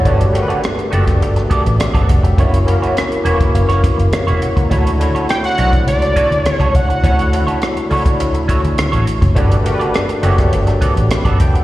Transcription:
Already playing: C#5
0.04 G1 A3 B3 D4 F#4 G4 A4 B4 D5, kick, closed hi-hat
0.21 closed hi-hat
0.33 A3 D4 F#4 G4 A#4, muted clean electric guitar stroke, closed hi-hat
0.42 B4
0.48 B3 F#4 A4 D5, muted fingered electric bass stroke, closed hi-hat
0.63 muted clean electric guitar stroke, cross-stick, closed hi-hat
0.77 muted clean electric guitar stroke, closed hi-hat
0.90 F#1 A3 B3 D4 F#4 G4 A4 D5, closed hi-hat
1.07 muted clean electric guitar stroke, kick, cross-stick, closed hi-hat
1.21 G1, muted clean electric guitar stroke, closed hi-hat
1.36 muted clean electric guitar stroke, cross-stick, closed hi-hat
1.50 B3 F#4 A4 D5, kick, closed hi-hat
1.65 A1, muted clean electric guitar stroke, closed hi-hat
1.79 C#5 E5, muted clean electric guitar stroke, cross-stick, closed hi-hat
1.94 G1 B3 F#4 A4 D5, kick, closed hi-hat
2.09 F1 D5 F#5, muted clean electric guitar stroke, kick, closed hi-hat
2.23 E5 G5, muted clean electric guitar stroke, closed hi-hat
2.36 F#1 A#3 C#4 E4 F#4 C#5, kick, closed hi-hat
2.54 closed hi-hat
2.65 A#3 C#4 E4 F#4 A#4, muted clean electric guitar stroke, closed hi-hat
2.82 A#3 E4 F#4 C#5, muted fingered electric bass stroke, closed hi-hat
2.97 cross-stick, closed hi-hat
3.11 muted clean electric guitar stroke, closed hi-hat
3.24 E1 A#3 C#4 E4 F#4 B4 C#5, closed hi-hat
3.34 C#5
3.40 muted clean electric guitar stroke, kick, closed hi-hat
3.54 F#1, muted clean electric guitar stroke, closed hi-hat
3.69 A#3 E4 F#4 C#5, cross-stick, closed hi-hat
3.84 kick, closed hi-hat
3.98 F#1, muted clean electric guitar stroke, closed hi-hat
4.12 A#4 C#5, muted clean electric guitar stroke, muted fingered electric bass stroke, cross-stick, closed hi-hat
4.27 E1 A#3 E4 F#4 C#5 E5, closed hi-hat
4.42 F#5, closed hi-hat
4.56 C#2 F#5 A#5, muted clean electric guitar stroke, kick, closed hi-hat
4.70 D2 A3 C#4 D4 E4 F#4 A4 C#5, kick, closed hi-hat
4.87 closed hi-hat
4.99 A3 D4 E4 F#4 C#5, muted clean electric guitar stroke, closed hi-hat
5.14 C#4 F#4 A4 C#5, muted fingered electric bass stroke, closed hi-hat
5.29 G5, muted clean electric guitar stroke, cross-stick, closed hi-hat
5.43 F#5, muted clean electric guitar stroke, closed hi-hat
5.58 B1 A3 C#4 D4 E4 F#4 A4 C5 C#5, closed hi-hat
5.67 D5
5.73 muted clean electric guitar stroke, kick, closed hi-hat
5.87 C#2 D5, muted clean electric guitar stroke, closed hi-hat
6.02 muted clean electric guitar stroke, cross-stick, closed hi-hat
6.16 C#4 F#4 A4 C#5, kick, closed hi-hat
6.31 D2, muted clean electric guitar stroke, closed hi-hat
6.44 C#5, muted clean electric guitar stroke, cross-stick, closed hi-hat
6.60 C#2 C#4 F#4 A4 C#5, kick, closed hi-hat
6.74 C#2 F#5, muted clean electric guitar stroke, kick, closed hi-hat
6.89 muted clean electric guitar stroke, closed hi-hat
7.03 D2 A3 C#4 D4 E4 F#4 A4 C#5, kick, closed hi-hat
7.19 closed hi-hat
7.32 A3 D4 E4 F#4 A4, muted clean electric guitar stroke, closed hi-hat
7.47 C#4 F#4 A4 C#5, muted fingered electric bass stroke, closed hi-hat
7.62 muted clean electric guitar stroke, cross-stick, closed hi-hat
7.76 muted clean electric guitar stroke, closed hi-hat
7.89 C#2 A3 C#4 D4 E4 F#4 A4 C#5, open hi-hat
8.05 muted clean electric guitar stroke, kick, closed hi-hat
8.20 D2, muted clean electric guitar stroke, closed hi-hat
8.34 muted clean electric guitar stroke, closed hi-hat
8.48 C#4 F#4 A4 C#5, kick, closed hi-hat
8.63 D2, muted clean electric guitar stroke, closed hi-hat
8.78 muted clean electric guitar stroke, muted fingered electric bass stroke, cross-stick, closed hi-hat
8.92 A1 C#4 F#4 A4 C#5, closed hi-hat
9.07 muted clean electric guitar stroke, closed hi-hat
9.21 F#1, muted clean electric guitar stroke, kick, closed hi-hat
9.35 G1 A3 B3 D4 F#4 G4 A4 B4 D5, kick, closed hi-hat
9.52 closed hi-hat
9.64 A3 D4 F#4 G4 A#4, muted clean electric guitar stroke, closed hi-hat
9.74 B4
9.79 B3 F#4 A4 D5, closed hi-hat
9.94 cross-stick, closed hi-hat
10.09 muted clean electric guitar stroke, closed hi-hat
10.22 F#1 A3 B3 D4 F#4 G4 A4 C#5 D5, closed hi-hat
10.38 muted clean electric guitar stroke, kick, cross-stick, closed hi-hat
10.52 G1, muted clean electric guitar stroke, closed hi-hat
10.67 muted clean electric guitar stroke, cross-stick, closed hi-hat
10.81 B3 F#4 A4 D5, kick, closed hi-hat
10.96 A1, muted clean electric guitar stroke, closed hi-hat
11.11 G5 B5, muted clean electric guitar stroke, cross-stick, closed hi-hat
11.25 G1 B3 F#4 A4 D5 F#5 A5, kick, closed hi-hat
11.40 F1 E5 G5, muted clean electric guitar stroke, kick, closed hi-hat
11.54 D5 F#5, muted clean electric guitar stroke, closed hi-hat

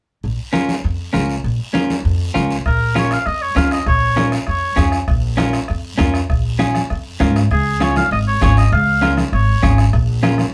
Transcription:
0.23 A#1, long guiro
0.53 C#4 F4 A#4, high conga, short guiro
0.68 high conga, short guiro
0.84 F2, long guiro
1.13 C#2 C#4 F4 A#4, high conga, short guiro
1.29 short guiro
1.44 A#1, long guiro
1.74 C#4 F4 A#4, high conga, short guiro
1.90 high conga, short guiro
2.05 F2, long guiro
2.34 C#2 C#4 F4 A#4, high conga, short guiro
2.50 short guiro
2.66 A#1 A#4, bombo low, bombo rim
2.95 C#4 F4 A#4 C#5, bombo rim, high conga, short guiro
3.11 F5, bombo rim, short guiro
3.26 F2 D#5, bombo rim, long guiro
3.42 C#5
3.56 F2 C#4 F4 A#4 F5, bombo low, bombo rim, high conga, short guiro
3.71 D#5, bombo rim, short guiro
3.86 A#1 C#5, bombo low, bombo rim
4.16 C#4 F4 A#4, bombo rim, high conga, short guiro
4.32 bombo rim, short guiro
4.47 F2 C#5, bombo rim, long guiro
4.76 F2 C#4 F4 G#4, bombo low, bombo rim, high conga, short guiro
4.92 bombo rim, short guiro
5.08 A#1, bombo low, bombo rim, long guiro
5.37 C#4 F4 A#4, bombo rim, high conga, short guiro
5.53 bombo rim, short guiro
5.68 F2, bombo rim, long guiro
5.98 F2 C#4 F4 A#4, bombo low, bombo rim, high conga, short guiro
6.14 bombo rim, short guiro
6.29 A#1, bombo low, bombo rim, long guiro
6.59 C#4 F4 G#4, bombo rim, high conga, short guiro
6.75 bombo rim, high conga, short guiro
6.90 F2, bombo rim, long guiro
7.20 G#2 C#4 F4 A#4, bombo low, bombo rim, high conga, short guiro
7.36 bombo rim, short guiro
7.51 C#2 G#4, bombo low, bombo rim, long guiro
7.80 C#4 F4 G#4 C#5, bombo rim, high conga, short guiro
7.96 F5, bombo rim, high conga, short guiro
8.11 G#1 D#5, bombo rim, long guiro
8.28 C#5
8.42 G#1 C#4 F4 G#4 C#5, bombo low, bombo rim, high conga, short guiro
8.57 D#5, bombo rim, short guiro
8.72 C#2 F5, bombo low, bombo rim, long guiro
9.02 C#4 F4 A#4, bombo rim, high conga, short guiro
9.17 bombo rim, high conga, short guiro
9.32 G#1 C#5, bombo rim, long guiro
9.62 G#1 C#4 F4 G#4, bombo low, bombo rim, high conga, short guiro
9.78 bombo rim, short guiro
9.93 A#1, bombo low, bombo rim, long guiro
10.23 C#4 F4 A#4, bombo rim, high conga, short guiro
10.38 bombo rim, high conga, short guiro

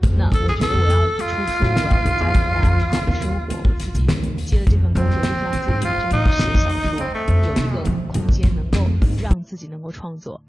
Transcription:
0.03 F2, kick, closed hi-hat, tambourine, muted conga
0.30 F2 A4, kick, closed hi-hat, tambourine, muted conga
0.47 G#4, snare
0.59 A4, muted upright bass stroke, snare, closed hi-hat, tambourine, high conga
0.74 F2
0.89 closed hi-hat, tambourine, muted conga, low conga
1.19 F4, closed hi-hat, tambourine, muted conga
1.47 muted upright bass stroke, closed hi-hat, tambourine
1.62 A2, snare
1.76 snare, closed hi-hat, tambourine, high conga
1.91 A2, kick, closed hi-hat, high conga
2.05 D#2, closed hi-hat, tambourine
2.20 E2
2.34 F2, kick, closed hi-hat, tambourine, muted conga
2.62 F2, kick, closed hi-hat, tambourine, muted conga
2.78 snare
2.92 muted upright bass stroke, snare, closed hi-hat, tambourine, high conga
3.07 D#2
3.21 closed hi-hat, tambourine, muted conga, low conga
3.50 closed hi-hat, tambourine, muted conga, low conga
3.65 kick
3.80 muted upright bass stroke, snare, closed hi-hat, tambourine
3.95 C2, closed hi-hat
4.08 D#2, snare, closed hi-hat, tambourine, high conga
4.22 closed hi-hat, high conga
4.37 open hi-hat, tambourine, high conga
4.52 kick, snare
4.67 F2, kick, closed hi-hat, muted conga
4.95 F2 C4, closed hi-hat
5.10 snare
5.23 snare, closed hi-hat, high conga
5.53 muted upright bass stroke, snare, closed hi-hat, muted conga, low conga
5.68 G#2
5.82 F4, closed hi-hat, muted conga, low conga
5.97 muted upright bass stroke
6.11 A2 D#4, closed hi-hat
6.26 kick, snare
6.39 muted upright bass stroke, snare, closed hi-hat, high conga
6.54 F2, kick, high conga
6.69 open hi-hat, high conga
6.84 E2
6.98 C4, closed hi-hat, muted conga
7.14 A3
7.26 F2, closed hi-hat, muted conga
7.42 snare
7.56 C3, snare, closed hi-hat, high conga
7.85 F3, closed hi-hat, muted conga, low conga
8.14 F2, closed hi-hat, muted conga
8.29 kick
8.43 F3, kick, snare, closed hi-hat
8.72 F2, snare, closed hi-hat, high conga
8.87 high conga
9.02 G#2, kick, open hi-hat, high conga
9.17 snare

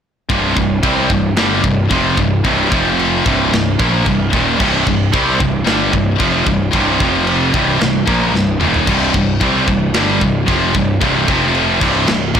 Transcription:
0.29 C1 C2 G2 C3, kick, china
0.56 C1 C2 G2, kick
0.83 C2 C3 G3 C4, kick, china
1.10 C1 C2 G2, kick
1.35 G1 G2 D3 G3, snare, china
1.64 C1 C2 G2, kick
1.91 F1 F2 C3 F3, kick, china
2.17 C1 C2 G2, kick
2.44 C1 C2 G2 C3, kick, china
2.72 F1 F2 C3 F3, kick
2.99 china
3.25 C1 C2 G2 C3, kick
3.52 C1 C2 G2, snare, china
3.79 A#1 A#2 F3 A#3, kick
4.06 C1 C2 G2, kick, china
4.32 D#1 D#2 A#2 D#3, kick
4.59 C1 C2 G2 C3, kick, china, crash
4.87 C1 C2 G2, kick
5.13 C2 C3 G3 C4, kick, china
5.38 C1 C2 G2, kick
5.65 G1 G2 D3 G3, snare, china
5.92 C1 C2 G2, kick
6.18 F1 F2 C3 F3, kick, china
6.45 C1 C2 G2, kick
6.71 C1 C2 G2 C3, kick, china
6.75 C2
6.99 F1 F2 C3 F3, kick
7.27 china
7.52 C1 C2 G2 C3, kick
7.78 C1 C2 G2, snare, china
8.06 A#1 A#2 F3 A#3, kick
8.31 C1 C2 G2, snare
8.36 C2
8.60 D#1 D#2 A#2 D#3, mid tom
8.74 floor tom
8.86 C1 C2 G2 C3, kick, crash, china
9.14 C1 C2 G2, kick
9.40 C2 C3 G3 C4, kick, china
9.67 C1 C2 G2, kick
9.94 G1 G2 D3 G3, snare, china
10.21 C1 C2 G2, kick
10.47 F1 F2 C3 F3, kick, china
10.74 C1 C2 G2, kick
11.01 C1 C2 G2 C3, kick, china
11.28 F1 F2 C3 F3, kick
11.55 china
11.81 C1 C2 G2 C3, kick, crash
12.07 C1 C2 G2, snare, china
12.35 A#1 A#2 F3 A#3, kick

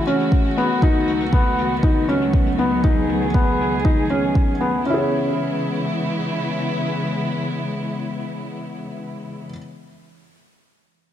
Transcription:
Already playing: C#3 E3 G#3 A3 F#4
0.07 C#4, closed hi-hat
0.20 closed hi-hat
0.32 kick, closed hi-hat
0.44 closed hi-hat
0.58 B3, closed hi-hat
0.82 C#2 D#3 F#3 B3 D#4, kick
1.07 closed hi-hat
1.20 closed hi-hat
1.33 B3, kick, closed hi-hat
1.58 closed hi-hat
1.83 D#4, kick, closed hi-hat
2.09 C#4, closed hi-hat
2.21 closed hi-hat
2.34 kick, closed hi-hat
2.46 closed hi-hat
2.58 B3, closed hi-hat
2.84 D#4 G#4, kick
3.09 closed hi-hat
3.22 closed hi-hat
3.34 B3, kick, closed hi-hat
3.61 closed hi-hat
3.85 D#4, kick, closed hi-hat
4.10 C#4, closed hi-hat
4.23 closed hi-hat
4.35 kick, closed hi-hat
4.48 closed hi-hat
4.61 B3, closed hi-hat
4.86 C#3 E3 G#3 B3 C#4 E4
4.94 G#4
4.98 C#5

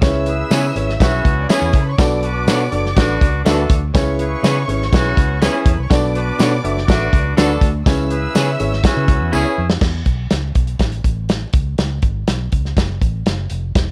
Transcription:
0.01 C#2 C#3 C#4 E4 G#4 B4 C#5 E5 E6, kick, snare, closed hi-hat, tambourine
0.26 E4 G#4 B4, closed hi-hat
0.51 C#3 B3 C#4 E4 G#4 B4 C#5, snare, closed hi-hat, tambourine
0.75 G#1 C#4 E4 G#4 B4 C#5, closed hi-hat
0.89 snare
1.00 B1 B3 C#4 E4 F#4 G#4 B4 E5, kick, snare, closed hi-hat, tambourine
1.25 C#2, kick, closed hi-hat
1.41 D4 D5
1.49 B3 C#4 E4 G#4 B4 C#5 E5, snare, closed hi-hat, tambourine
1.58 E2 F#4 F#5
1.66 G#4 G#5
1.73 C#3 A4 A5, kick, closed hi-hat
1.83 B4 B5
1.90 C#5 C#6
1.98 B1 B2 D4 F#4 A4 B4 D5 D6, kick, snare, closed hi-hat, tambourine
2.23 D4 F#4 B4, closed hi-hat
2.47 B2 A3 D4 F#4 A4 B4 C#5, snare, closed hi-hat, tambourine
2.72 F#1 D4 F#4 A4 B4 D5, closed hi-hat
2.86 snare
2.96 A1 B3 D4 F#4 A4 B4 D5, kick, snare, closed hi-hat, tambourine
3.21 C#2, kick, closed hi-hat
3.45 D2 A3 D4 F#4 A4 B4 E5, snare, closed hi-hat, tambourine
3.70 D2, kick, closed hi-hat
3.94 C#2 C#3 C#4 E4 G#4 B4 C#5 C#6, kick, snare, closed hi-hat, tambourine
4.18 E4 G#4 B4, closed hi-hat
4.42 C#3 B3 C#4 E4 G#4 B4 C#5, snare, closed hi-hat, tambourine
4.68 G#1 C#4 E4 G#4 B4 C#5, closed hi-hat
4.82 snare
4.92 B1 B3 C#4 E4 F#4 G#4 B4 C#5, kick, snare, closed hi-hat, tambourine
5.17 C#2, kick, closed hi-hat
5.41 B3 C#4 E4 G#4 B4 C#5, snare, closed hi-hat, tambourine
5.58 G#4 G#5
5.66 E2 A4 A5, kick, closed hi-hat
5.74 B4 B5
5.79 C2
5.83 C#5 C#6
5.90 B1 B2 D4 F#4 A4 B4 D5 D6, kick, snare, closed hi-hat, tambourine
6.15 D4 F#4 B4, closed hi-hat
6.39 B2 A3 D4 F#4 A4 B4 C#5, snare, closed hi-hat, tambourine
6.63 F#1 D4 F#4 A4 B4 E5, closed hi-hat
6.78 snare
6.87 A1 B3 D4 F#4 A4 B4 E5, kick, snare, closed hi-hat, tambourine
7.13 C#2, kick, closed hi-hat
7.37 D2 A3 D4 F#4 A4 B4 D5, snare, closed hi-hat, tambourine
7.61 D2, kick, closed hi-hat
7.86 C#2 C#3 C#4 E4 G#4 B4 C#5 E5 E6, kick, snare, closed hi-hat, tambourine
8.10 E4 G#4 B4, closed hi-hat
8.35 C#3 B3 C#4 E4 G#4 B4 C#5, snare, closed hi-hat, tambourine
8.59 G#1 C#4 E4 G#4 B4 C#5, closed hi-hat
8.73 snare
8.83 B3 C#4 E4 F#4 G#4 B4 E5, kick, snare, closed hi-hat, tambourine
8.97 C#3
9.08 C#2, kick, closed hi-hat
9.21 E2
9.32 C#2 B3 C#4 E4 G#4 B4 C#5, tambourine
9.58 F2
9.70 snare
9.81 E2, kick, snare, crash
10.06 B1, kick, closed hi-hat
10.30 C#2, snare, closed hi-hat
10.55 B1, kick, closed hi-hat
10.67 closed hi-hat
10.79 A1, kick, snare, closed hi-hat
10.92 closed hi-hat
11.04 A1, kick, closed hi-hat
11.29 snare, closed hi-hat
11.53 C#2, kick, closed hi-hat
11.78 C#2, snare, closed hi-hat
12.02 G#1, kick, closed hi-hat
12.28 B1, snare, closed hi-hat
12.52 C#2, kick, closed hi-hat
12.65 snare
12.77 F#1, kick, snare, closed hi-hat
13.01 A1, kick, closed hi-hat
13.26 F#1, snare, closed hi-hat
13.50 F1, closed hi-hat
13.75 E1, kick, snare, closed hi-hat

